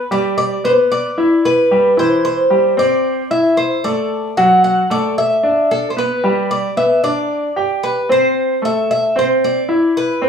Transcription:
Already playing: B4
0.11 G3 G4 D5
0.38 D5
0.64 B3 B4 C5
0.92 D5
1.18 E4 E5
1.45 B4
1.71 G3 G4
1.97 E3 E4 C5
2.25 C5
2.50 G3 G4
2.77 C4 C5 D5
3.31 E4 E5
3.57 C5
3.84 A3 A4 D5
4.37 F#3 F#4 F#5
4.64 F#5
4.90 A3 A4 D5
5.18 E5
5.43 D4 D5
5.71 A4
5.90 C5
5.97 B3 B4
6.24 G3 G4
6.51 D5
6.77 B3 B4 E5
7.04 D4 D5
7.56 G4 G5
7.83 B4
8.09 C4 C5
8.62 A3 A4 E5
8.91 E5
9.16 C4 C5
9.44 D5
9.69 E4 E5
9.97 B4
10.22 C4 C5

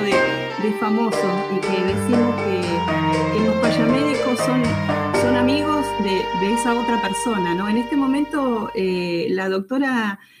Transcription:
Already playing: G4
0.11 C2 C4 D#4 G4 A#4 C5, low bongo, claves, maracas
0.49 A4
0.61 G4
1.12 D3 D4 G4 D5, cowbell, maracas
1.37 maracas
1.62 G3 G4 A4, cowbell, claves, maracas
1.88 G2, cowbell, maracas
2.12 D3 D4 D5, cowbell, maracas
2.38 G3 G4 A4, claves, maracas
2.62 F2 A#4, cowbell, maracas
2.88 D#3 D#4 D#5, cowbell, maracas
3.13 C5, cowbell, claves, maracas
3.38 A3 A4 C5, maracas
3.63 D#3 D#4 D5 D#5, cowbell, maracas
3.88 A2 A3 A4 C5, maracas
4.13 D5, cowbell, claves, maracas
4.39 D#3 D#4 C5 D#5, maracas
4.64 G2 A#4, cowbell, claves, maracas
4.89 D3 D4 A4 D5, cowbell, maracas
5.13 G1 G3 D4 G4 A#4 D5 A5, low bongo, claves, maracas

